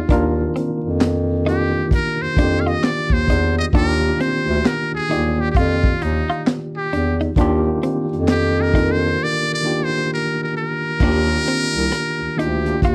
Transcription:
Already playing: muted trumpet F4
0.09 bass clarinet D#2, tine electric piano D#3 A#3 D4 F4 A#4, clean electric guitar D4, kick, closed hi-hat
0.56 clean electric guitar C4, closed hi-hat
0.84 bass clarinet F2
1.01 snare, clap, closed hi-hat
1.45 tine electric piano D#3 A#3 D4 F4 G4, clean electric guitar D#4, muted trumpet G4, closed hi-hat
1.91 muted trumpet A#4, muted clean electric guitar stroke, kick, closed hi-hat
2.21 bass clarinet F2, muted trumpet C5
2.36 bass clarinet F2, tine electric piano D#3 A#3 D4 F4 G4, clean electric guitar D4, kick, closed hi-hat
2.61 muted trumpet F5
2.67 clean electric guitar F4, muted trumpet D#5, closed hi-hat
2.84 muted trumpet D5, snare, clap, closed hi-hat
3.10 bass clarinet D#2, muted trumpet C5, kick
3.28 bass clarinet E2, clean electric guitar D#4, kick, closed hi-hat
3.58 muted trumpet D#5
3.73 bass clarinet D#2, tine electric piano D#3 A#3 D4 F4 G4, clean electric guitar D4, muted trumpet A#4, kick, closed hi-hat
4.20 clean electric guitar C4, muted trumpet C5, closed hi-hat
4.48 bass clarinet D2
4.65 muted trumpet A#4, snare, clap, closed hi-hat
4.94 bass clarinet D#2, muted trumpet G#4
5.09 bass clarinet D#2, tine electric piano D#3 A#3 F4 G4 D5, clean electric guitar D#4, closed hi-hat
5.41 muted trumpet G4
5.52 bass clarinet F2, muted trumpet G4, kick, closed hi-hat
5.57 clean electric guitar F4, muted trumpet F4
5.84 kick
6.02 bass clarinet D#2, muted trumpet D#4, muted clean electric guitar stroke, closed hi-hat
6.30 clean electric guitar F4, closed hi-hat
6.47 muted clean electric guitar stroke, snare, clap, closed hi-hat
6.77 muted trumpet G4
6.93 bass clarinet E2, clean electric guitar D4, closed hi-hat
7.21 clean electric guitar D#4, closed hi-hat
7.36 bass clarinet D#2, tine electric piano D#3 A#3 D4 F4, clean electric guitar D4, kick, closed hi-hat
7.41 tine electric piano G4
7.83 clean electric guitar C4, closed hi-hat
8.12 bass clarinet F2, closed hi-hat
8.28 muted trumpet G4, snare, clap, closed hi-hat
8.61 muted trumpet A#4
8.73 tine electric piano D#3 A#3 D4 F4 A4, clean electric guitar D#4, kick, closed hi-hat
8.83 tine electric piano A#4
8.92 muted trumpet C5
9.23 muted trumpet D5
9.54 muted trumpet D5
9.63 tine electric piano D#3 A#3 D4 F4 G4
9.84 muted trumpet C5
10.14 muted trumpet A#4
10.43 muted trumpet A#4
10.57 muted trumpet A#4
11.00 bass clarinet D#2, tine electric piano D#3 A#3 D4 F4 G4, clean electric guitar D4, kick, crash
11.47 clean electric guitar C4, closed hi-hat
11.76 bass clarinet C2
11.92 cross-stick, closed hi-hat
12.22 bass clarinet D2
12.37 bass clarinet D2, tine electric piano D#3 A#3 D4 F4 G4, clean electric guitar D#4, muted trumpet G4, closed hi-hat
12.65 tine electric piano D#3 A#3 D4 F4 G4, closed hi-hat
12.82 bass clarinet D#2, muted trumpet F4, clean electric guitar F4, kick, closed hi-hat

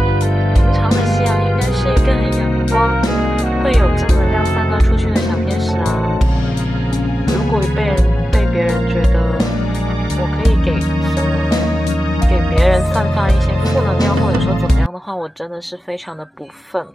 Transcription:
Already playing: fingered electric bass G1, tine electric piano G2 G3 F4 G4 B4, tonewheel organ F3 B3 G5, horn section B3 D4 F4 B4
0.21 horn section A3 A4, closed hi-hat
0.55 horn section F3 F4, kick, closed hi-hat
0.90 horn section F3 F4, tine electric piano G#3 F4 G4 A#4, snare, closed hi-hat
0.94 horn section G#3 B3, tine electric piano B4
1.26 closed hi-hat
1.61 fingered electric bass B1, horn section G#3 D#4 G#4, closed hi-hat
1.95 fingered electric bass C2, tine electric piano C3 A#3 D#4 F#4 C5, tonewheel organ D#3 A#3 C4 F#4, kick, closed hi-hat
2.32 closed hi-hat
2.68 horn section A#3 A#4, closed hi-hat
3.03 horn section G#3 G#4, tine electric piano A#3 D#4 F#4 D5, snare, closed hi-hat
3.11 tine electric piano D#5
3.38 closed hi-hat
3.42 horn section F#3 F#4
3.73 fingered electric bass E1, horn section G#3 G#4, kick, closed hi-hat
4.09 fingered electric bass F1, tonewheel organ C#3 D#3 A3 F#4, tine electric piano A3 D#4 F#4 C5, horn section C4 D#4, kick, closed hi-hat
4.13 horn section A3 A4
4.45 closed hi-hat
4.80 kick, closed hi-hat
5.15 tine electric piano A3 D#4 F#4 C5, snare, closed hi-hat
5.50 tine electric piano A4 F#5, closed hi-hat
5.69 tine electric piano C#5 A5
5.85 fingered electric bass A1, tine electric piano D#5 C6, closed hi-hat
6.03 tine electric piano C#5 A5
6.20 fingered electric bass A#1, tine electric piano C#3 G#3 C4, tonewheel organ C#3 F3 A#3 G#4, string section F5 G#5, kick, crash
6.57 closed hi-hat
6.92 tine electric piano C#4, closed hi-hat
7.27 fingered electric bass C#2, tine electric piano D#3 F3 B3 G#4, tonewheel organ F3 B3 C#4 G#4, string section F5 B5, snare, closed hi-hat
7.62 closed hi-hat
7.97 fingered electric bass A1, tine electric piano C#5, kick, closed hi-hat
8.32 fingered electric bass A#1, tonewheel organ F3 C#4 F4 A#4, tine electric piano F3 G#3 A#3 C5, string section A#5, kick, closed hi-hat
8.69 tine electric piano A#4, closed hi-hat
9.04 tine electric piano C#5, kick, closed hi-hat
9.33 tine electric piano C#5
9.39 fingered electric bass A#1, tine electric piano F#3 G#3 D4 D5, tonewheel organ G#3 D4 F#4 A#4, string section G#5 D6, snare, closed hi-hat
9.74 closed hi-hat
10.10 fingered electric bass D2, closed hi-hat
10.45 fingered electric bass D#2, tonewheel organ D#3 C#4 D#4 A#4, tine electric piano F3 F#3 C#4, string section C#6 D#6, kick, closed hi-hat
10.81 closed hi-hat
11.16 tine electric piano C#5, closed hi-hat
11.51 tine electric piano D#5, snare, closed hi-hat
11.86 tine electric piano F3 F#3 C#4, closed hi-hat
12.22 fingered electric bass E2, tine electric piano F5, kick, closed hi-hat
12.56 fingered electric bass F1, tonewheel organ C3 F3 D#4 A4, tine electric piano C3 D#3 A3 D#5, string section F5 A5 C6, kick, closed hi-hat
12.91 tine electric piano C#5, closed hi-hat
13.27 tine electric piano C5, kick, closed hi-hat
13.63 tine electric piano A4, snare
13.99 tine electric piano D#3 A3 C4, snare
14.17 mid tom
14.34 fingered electric bass A1, floor tom
14.69 fingered electric bass A#1, tine electric piano C#3 G#3 C4, tonewheel organ C#3 G#3 F4 A#4, string section G#5 A#5 C#6, kick, closed hi-hat

